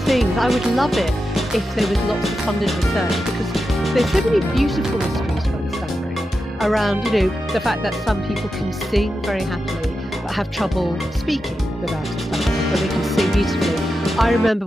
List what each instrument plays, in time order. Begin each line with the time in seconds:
Already playing: fingered electric bass G1, tonewheel organ F3 C4 D#4 G#4, saxophone section G#3 C4 F4, tine electric piano D#4 F4 A#4
0.05 snare, ride, tambourine
0.20 fingered electric bass G#1, tine electric piano G#2 C4 D#4 F#4 G#4, tonewheel organ F#3 C4 D#4 G#4, saxophone section C4 D#4 F#4, kick, ride, tambourine
0.48 snare, ride, tambourine
0.64 fingered electric bass A#1, tine electric piano C4 D#4 F#4 A#4, clap, ride, tambourine
0.92 fingered electric bass C2, snare, ride, tambourine
1.07 fingered electric bass G#1, tine electric piano C4 D#4 F#4 G#4, kick, ride, tambourine
1.36 tonewheel organ C5, tine electric piano C5 D#5, snare, clap, ride, tambourine
1.50 fingered electric bass C2, tonewheel organ F5, tine electric piano F5, clap, ride, tambourine
1.78 tonewheel organ D#5, tine electric piano D#5 F#5, snare, ride, tambourine
1.94 fingered electric bass A#1, tine electric piano A#2 A#3 D4 F4 G#4, tonewheel organ F3 A#3 D4 G4, saxophone section G#3 D4 F4, kick, ride, tambourine
1.99 tonewheel organ G#4
2.24 snare, ride, tambourine
2.38 fingered electric bass D2, tine electric piano A#3 D4 F4 G#4, clap, ride, tambourine
2.67 fingered electric bass D#2, saxophone section G#4, snare, ride, tambourine
2.81 fingered electric bass F2, tine electric piano A#3 D4 F4 G4, saxophone section D4 F4 A#4, kick, ride, tambourine
3.10 snare, clap, ride, tambourine
3.25 fingered electric bass A#1, tine electric piano A#3 D4 F4 G4, clap, ride, tambourine
3.54 fingered electric bass G#1, saxophone section C#4 G4 A#4, snare, ride, tambourine
3.69 fingered electric bass D#2, tonewheel organ D#3 A#3 C#4 F4, tine electric piano D#3 A#3 C#4 D#4 G4, kick, snare, tambourine
3.75 tonewheel organ G4
3.84 snare
3.98 snare, tambourine
4.06 snare
4.13 fingered electric bass C#2, tine electric piano A#3 C#4 D#4 A#4, kick, clap, high tom, tambourine
4.27 high tom
4.41 fingered electric bass D#2, saxophone section F4, high tom, tambourine
4.50 mid tom
4.56 fingered electric bass C#2, tine electric piano A#3 C#4 D#4 G4, saxophone section A#3 C#4 G4, kick, mid tom, tambourine
4.71 mid tom
4.85 clap, mid tom, tambourine
4.93 mid tom
5.01 fingered electric bass C2, tine electric piano A#3 C#4 D#4 A#4, clap, mid tom, tambourine
5.15 floor tom
5.29 floor tom, tambourine
5.37 floor tom
5.44 fingered electric bass C#2, tine electric piano C#3 C4 C#4 F4 G#4, tonewheel organ F3 C4 C#4 G#4, kick, closed hi-hat
5.73 cross-stick, closed hi-hat
5.88 fingered electric bass F2, tine electric piano C4 C#4 F4 A#4, closed hi-hat
6.16 cross-stick, closed hi-hat
6.32 fingered electric bass C#2, tine electric piano C4 C#4 F4 A#4, kick, closed hi-hat
6.61 fingered electric bass C2, cross-stick, closed hi-hat
6.75 fingered electric bass G#1, tine electric piano C4 C#4 F4 G#4, saxophone section C5 G5, closed hi-hat
7.05 fingered electric bass D2, cross-stick, closed hi-hat
7.19 fingered electric bass D#2, tine electric piano D#3 A#3 C#4 D#4 G4, tonewheel organ G3 C#4 D#4 A#4, saxophone section G4 A#4 D#5, kick, closed hi-hat
7.49 cross-stick, closed hi-hat
7.64 fingered electric bass A#1, tine electric piano A#3 C#4 D#4 A#4, closed hi-hat
7.92 cross-stick, closed hi-hat
8.07 fingered electric bass G#1, tine electric piano G#2 G#3 C4 D#4 F#4, tonewheel organ G#3 D#4 B4 F#5, kick, closed hi-hat
8.15 tonewheel organ C5
8.36 cross-stick, closed hi-hat
8.52 fingered electric bass F#1, tine electric piano G#3 C4 D#4 F#4, closed hi-hat
8.80 fingered electric bass C2, cross-stick, closed hi-hat
8.96 fingered electric bass C#2, tine electric piano C#3 G#3 C4 C#4 F4, tonewheel organ G#3 C#4 F4 A#4, kick, closed hi-hat
9.02 tonewheel organ C5
9.24 cross-stick, closed hi-hat
9.39 fingered electric bass G#1, tine electric piano G#3 C4 C#4 G4, closed hi-hat
9.68 cross-stick, closed hi-hat
9.83 fingered electric bass C2, tine electric piano G#3 C4 C#4 F4, kick, closed hi-hat
10.12 fingered electric bass A#1, cross-stick, closed hi-hat
10.28 fingered electric bass G#1, tine electric piano A#4 C#5, closed hi-hat
10.56 fingered electric bass D2, tine electric piano G#4 C5, cross-stick, closed hi-hat
10.70 fingered electric bass D#2, tine electric piano D#3 A#3 C#4 D#4 G4, tonewheel organ G3 C#4 D#4 A#4, kick, closed hi-hat
11.00 tine electric piano A#4 C#5, cross-stick, closed hi-hat
11.15 fingered electric bass C#2, tine electric piano C5, kick, closed hi-hat
11.44 fingered electric bass C2, tine electric piano G4 A#4, cross-stick, closed hi-hat
11.58 fingered electric bass A#1, tine electric piano A#2 A#3 D4 F4 G#4, tonewheel organ G#3 D4 F4 A#4, kick, closed hi-hat
11.87 fingered electric bass G#1, cross-stick, closed hi-hat
12.02 fingered electric bass A#1, tine electric piano A#3 D4 F4 G4, snare
12.17 snare
12.31 fingered electric bass D2, snare
12.39 snare
12.46 fingered electric bass D#2, tine electric piano D3 A#3 D4 D#4 G4 A#4, saxophone section D3 G3 A#3, tonewheel organ F3 A#3 D4 G4 A#4, kick, crash
12.53 tonewheel organ G3
12.73 saxophone section D4, snare, ride
12.89 fingered electric bass D2, tine electric piano A#3 D4 D#4 G4 A#4, saxophone section C4, ride
13.16 fingered electric bass G2, saxophone section D3 G3 A#3, snare, ride
13.33 fingered electric bass F2, tine electric piano A#3 D4 D#4 G4 A4, kick, ride
13.62 snare, ride
13.75 fingered electric bass E2, saxophone section A#2 D3 G3, tine electric piano A#3 D4 D#4 G4 A#4, ride
14.05 snare, ride
14.19 fingered electric bass F2, saxophone section C3 D#3 A3, tonewheel organ F3 A3 C4 D#4 A4, tine electric piano A3 C4 D#4 F4, kick, ride
14.23 tine electric piano A4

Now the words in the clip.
things I would love it if there was lots of funded research because there's so many beautiful mysteries around stammering, around, you know, the fact that some people can sing very happily but have trouble speaking without a stammer, but they can sing beautifully. I remember